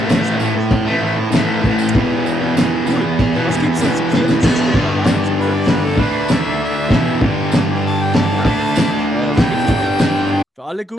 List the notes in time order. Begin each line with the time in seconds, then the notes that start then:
Already playing: A3
0.08 A2 E3 A4 C5 E5, snare, tambourine, crash
0.12 A3
0.38 A2 E3 A3 A4 C5 E5, tambourine
0.55 muted distorted electric guitar stroke
0.70 A4 C5 G5, kick, tambourine, crash
0.85 E3 A3
1.00 A2 E3 A3 A4 C5 E5
1.16 muted distorted electric guitar stroke
1.30 A2 E3 A4 C5 E5, snare, tambourine, crash
1.35 A3
1.47 tambourine
1.62 A2 E3 A3 A4 C5 F#5, kick, tambourine
1.78 tambourine
1.94 E2 B2 E3 G4 B4 E5, kick, crash
2.25 G4 B4 G5, tambourine
2.39 B2 E3
2.55 E2 B2 E3 G4 B4 E5, snare, tambourine, crash
2.85 E2 B2 E3 G4 B4 F#5, tambourine
3.02 muted distorted electric guitar stroke
3.18 G4 B4 E5, kick, tambourine, crash
3.32 B2 E3, tambourine
3.47 E2 B2 G4 B4 E5
3.51 E3, tambourine
3.65 muted distorted electric guitar stroke
3.78 E2 B2 G4 B4 F#5, tambourine
3.82 E3, snare
4.11 E2 B2 E3 G4 B4 E5, snare, tambourine
4.28 snare, tambourine
4.41 E2 B2 E3 G4 B4 E5, kick, snare, crash
4.73 G2 D3 G3 D4 G4 D5, kick
5.04 snare, tambourine, crash
5.38 D4 G4 A4 B4
5.54 D5
5.66 D4 G4 B4 D5, snare, crash
5.84 A4
5.97 D3 A3 D4 A4 B4 D5, kick
6.28 snare, tambourine, crash
6.33 E5
6.60 D4 A4 D5
6.64 E5
6.87 E2 B2 E3 E4 G4 B4, kick, crash
6.92 snare
7.18 G2 D3 G3 D4 G4 D5, kick
7.52 snare, tambourine, crash
7.80 D4 G4 D5
7.86 A5
8.03 G5
8.11 D4 G4 D5, crash
8.15 A5, snare
8.44 D3 A3 D4 A4 D5 A5, kick
8.76 snare, tambourine, crash
9.04 D4 A4 D5
9.35 E2 B2 E3 E4 G4 B4 G5, kick, snare, crash
9.65 G2 D3 G3 D4 G4 D5, kick
9.99 snare, tambourine, crash
10.29 D4 G4 D5 G5